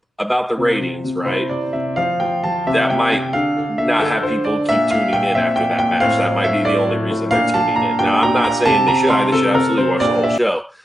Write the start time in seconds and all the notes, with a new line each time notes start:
0.58 C3 F4 C5
0.81 C3
1.04 C3
1.25 C3 E4 C5
1.50 C3 D5
1.73 C3 E5
1.96 F3 F4 C5 F5
2.20 F3 G5
2.44 F3 A5
2.67 C3 G4 C5 E5
2.90 C3 G5
3.12 C3 G5
3.33 D3 D4 A4 F5
3.57 D3
3.78 D3 E5
4.00 D3 A4
4.23 D3 C5
4.45 D3 D5
4.69 A#2 D4 A#4 E5
4.91 A#2 F5
5.13 A#2 G5
5.35 A#2 C4 C5 E5
5.56 A#2 G5
5.79 A#2 G5
6.00 A2 C4 C5 F5
6.23 A2
6.44 A2 E5
6.65 A2 D5
6.89 A2
7.11 A2
7.31 A#2 D4 A#4 F5
7.54 A#2 A5
7.76 A#2 A#5
7.99 A#2 D4 G4 G5
8.23 A#2 A#5
8.44 A#2 A#5
8.65 C3 C4 G4 A5
8.88 C3 A#5
9.10 C3 C6
9.32 C3 C4 A4
9.55 C3 A#4
9.78 C3 C5
10.00 A#2 D4 G4 D5
10.23 A#2 E5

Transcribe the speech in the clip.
about the ratings, right? That might not have people keep tuning in after that match. That might be the only reason they're tuning in. Now, I'm not saying they should. They should absolutely watch the whole show,